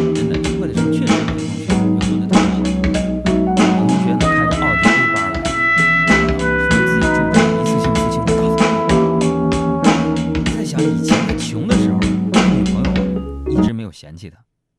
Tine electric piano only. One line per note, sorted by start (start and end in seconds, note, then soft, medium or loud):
0.00 0.65 E3 medium
0.00 0.66 A#3 medium
0.00 0.66 C#4 medium
0.00 0.66 D#4 medium
0.00 0.70 G4 medium
0.75 1.59 E3 medium
0.75 1.59 A#3 medium
0.75 1.60 C#4 medium
0.75 1.60 D#4 medium
0.75 1.60 A#4 medium
1.68 2.25 F#3 medium
1.68 2.25 G#3 medium
1.68 2.26 B3 medium
1.68 2.26 D#4 medium
1.68 2.27 G#4 medium
2.31 3.15 F#3 medium
2.31 3.16 G#3 medium
2.31 3.16 B3 medium
2.31 3.16 D#4 medium
2.31 3.16 G#4 loud
2.64 2.93 C#5 medium
2.95 3.24 D#5 medium
3.24 3.55 F#3 medium
3.24 3.56 G#3 medium
3.24 3.58 B3 medium
3.24 3.58 D#4 medium
3.24 3.58 F#4 medium
3.24 3.45 E5 medium
3.47 3.57 F#5 medium
3.57 4.13 F#3 medium
3.57 4.13 G#3 medium
3.57 4.14 C4 medium
3.57 4.14 D#4 medium
3.57 4.14 G#4 loud
3.57 3.77 F#5 medium
3.78 3.88 G#5 medium
3.89 4.18 G#5 medium
4.19 4.75 E3 medium
4.19 4.76 B3 medium
4.19 4.76 C#4 medium
4.19 4.76 D#4 medium
4.19 4.77 G#4 medium
4.81 4.91 D#3 medium
4.81 5.66 B3 medium
4.81 5.66 C#4 medium
4.81 5.67 G#4 medium
4.88 5.69 E4 medium
5.76 6.09 D#3 medium
5.76 6.05 E3 medium
5.76 6.09 B3 medium
5.76 6.09 C#4 medium
5.76 6.09 G#4 medium
6.06 6.63 E3 medium
6.06 6.63 A#3 medium
6.06 6.64 C4 medium
6.06 6.64 D4 medium
6.06 6.64 G4 medium
6.69 7.25 E3 medium
6.69 7.26 A3 medium
6.69 7.26 B3 medium
6.69 7.27 C#4 medium
6.69 6.80 E4 medium
6.79 7.30 F#4 medium
7.31 8.15 E3 medium
7.31 8.16 A3 medium
7.31 8.16 B3 medium
7.31 8.16 C#4 medium
7.31 8.17 A4 loud
8.25 8.86 E3 medium
8.25 8.89 A3 medium
8.25 8.89 B3 medium
8.25 8.88 C#4 medium
8.25 8.90 A4 medium
8.87 9.73 D#3 medium
8.87 9.71 E3 medium
8.87 9.72 A#3 loud
8.87 9.72 C#4 medium
8.87 9.73 G4 loud
9.82 10.66 E3 medium
9.82 10.66 A#3 medium
9.82 10.66 C#4 medium
9.82 10.67 D#4 medium
9.82 10.67 A#4 loud
10.75 11.59 E3 medium
10.75 11.59 A#3 medium
10.75 11.60 C#4 medium
10.75 11.60 D#4 medium
10.75 10.86 A4 medium
10.85 11.64 A#4 medium
11.70 12.26 F#3 medium
11.70 12.26 G#3 medium
11.70 12.26 B3 medium
11.70 12.27 D#4 medium
11.70 12.27 G#4 loud
12.32 13.16 F#3 medium
12.32 13.16 G#3 medium
12.32 13.17 B3 medium
12.32 12.65 D#4 medium
12.32 12.66 G#4 loud
12.85 12.96 C#5 medium
12.97 13.15 G#4 medium
12.97 13.16 B4 medium
13.16 13.46 G#4 medium
13.46 13.57 D#4 medium
13.46 13.69 F#4 medium
13.56 13.69 F#3 medium
13.56 13.69 G#3 medium
13.56 13.66 A3 medium
13.56 13.69 D#4 medium
13.56 13.69 G#4 loud
13.64 13.69 C4 medium